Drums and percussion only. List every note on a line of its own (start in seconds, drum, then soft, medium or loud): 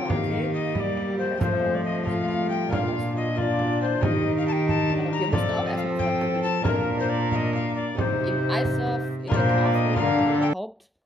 0.10 frame drum medium
0.75 frame drum soft
0.97 frame drum soft
1.41 frame drum medium
2.07 frame drum soft
2.29 frame drum soft
2.72 frame drum medium
3.38 frame drum soft
3.59 frame drum soft
4.03 frame drum medium
4.69 frame drum soft
4.90 frame drum soft
5.33 frame drum medium
6.00 frame drum medium
6.21 frame drum soft
6.65 frame drum medium
7.32 frame drum soft
7.53 frame drum soft
7.98 frame drum medium
8.65 frame drum medium
8.87 frame drum soft
9.31 frame drum medium
9.96 frame drum medium
10.19 frame drum medium